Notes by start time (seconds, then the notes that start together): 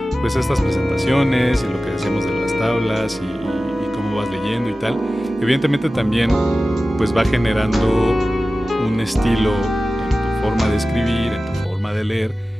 Already playing: F#3 A3 C#4 E4 A4 G#5
0.11 C#2 B4, closed hi-hat
0.56 D#2 F#3 C#4 D#4 F4 C#5 D#5 F5 D#6, kick, closed hi-hat
0.62 A#4
1.06 closed hi-hat
1.54 A#1 G#4, kick, closed hi-hat
1.99 F3 C#4 D#4, cross-stick, closed hi-hat
2.04 F#3 F4 G#4 A#4
2.48 closed hi-hat
2.96 closed hi-hat
3.43 G#3 C#4 D#4 E4 B4 D#5 B5
3.48 B4
4.85 G#3 B3 D4 B4 G#5 A#5 D6
4.89 A#3 F4
6.28 D#2 F#3 A#3 C#4 G#4 F5 G#5 C#6, kick, crash
6.32 F4 G#4
6.77 closed hi-hat
7.25 A#1, kick, closed hi-hat
7.72 G#1 F#3 B3 C#4 D#4 F#4 A#5, clap, closed hi-hat
7.77 A#4
8.20 closed hi-hat
8.68 G#4, closed hi-hat
9.14 F1 G#3 A#3 C4 D#4 G4 A#4 G5 A#5 D#6, kick, closed hi-hat
9.19 G4
9.63 closed hi-hat
10.11 A#1 G4, kick, closed hi-hat
10.58 D2 F3 A3 C4 E4 C5 E5 E6, clap, closed hi-hat
10.63 G4
11.06 closed hi-hat
11.54 C2, closed hi-hat